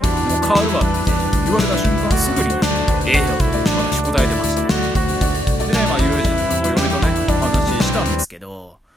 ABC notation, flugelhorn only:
X:1
M:4/4
L:1/16
Q:1/4=116
K:Em
V:1 name="Flugelhorn"
D4 E E D2 D4 E4 | F4 D4 F2 E2 D4 | E4 F2 F4 z2 D2 E2- | E4 G G E2 D4 C4 |]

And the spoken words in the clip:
もう変わるわって言われた瞬間すぐにね、ええよと私答えてまして。でね、まあ友人の嫁とね、お話ししたんですけど、